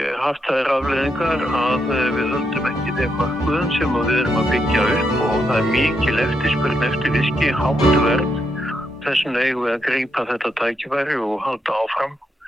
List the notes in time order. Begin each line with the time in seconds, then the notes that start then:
0.81 D2 D3 F#3 A3 D4 F#4 D5 F#5 D6
1.02 D2 D3 A3 D4 F#4 D5
1.24 D2 D3 A3 B3 D4 F#4 A4 D5 B5
1.46 D2 D3 A3 D4 F#4 D5
1.67 D2 D3 A3 D4 F#4 D5 A5
1.89 D2 D3 A3 D4 F#4 D5
2.11 D2 D3 A3 D4 F#4 A4 D5
2.32 D2 D3 G3 A3 D4 F#4 D5 G5
2.54 D2 D3 B3 D4 G4 B4 D5
2.75 D2 D3 B3 D4 G4 D5
2.96 D2 D3 B3 D4 G4 B4 D5
3.18 D2 D3 B3 D4 G4 D5
3.39 D2 D3 B3 D4 G4 D5
3.60 D2 D3 B3 D4 G4 D5
3.81 D2 D3 B3 D4 G4 B4 D5
4.02 D2 D3 B3 D4 G4 D5
4.24 D2 D3 F#3 A3 D4 A4 D5 F#5 D6
4.45 D2 D3 A3 D4 A4 D5
4.65 D2 D3 A3 B3 D4 F#4 A4 D5 B5
4.88 D2 D3 A3 D4 A4 D5
5.09 B1 B2 A3 F#4 B4 D5 A5
5.31 B1 B2 E3 A3 D4 F#4 B4 D5 E5
5.52 A1 A2 A3 G4 A#4 C#5 C#6
5.75 A1 A2 A3 C#4 G4 A#4 C#5
5.96 D2 D3 A3 F#4 A4 D5 D6
6.14 D3
6.20 D2 D3 A3 D4 F#4 A4 D5
6.30 D3
6.37 D3
6.44 D2 D3 A3 F#4 A4 D5
6.54 D3
6.62 D3 A3 F#4
6.66 D2 D3 A4 D5
6.71 D3
6.77 D3
6.85 D3 A3 F#4
6.90 D2 D3 F#3 A4 D5
7.01 D3
7.09 D2 D3 A3 F#4
7.13 D4 A4 D5
7.17 D3
7.25 D3
7.33 D2 D3 A3 F#4 A4 D5
7.41 D3
7.49 D3
7.57 D2 D3 A3 F#4 A4 D5
7.65 D3
7.73 D3
7.78 D2 D3 F#3 A3 D4 F#4 A4 D5 D6
7.82 D4 A4 D5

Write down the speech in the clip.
haft þær afleðingar að við höldum ekki þeim markuðum sem við erum að byggja upp og það er mikil eftirspurn eftir viski, hátt verð. Þessum eigum við að greipa þetta tækifæri og halda áfram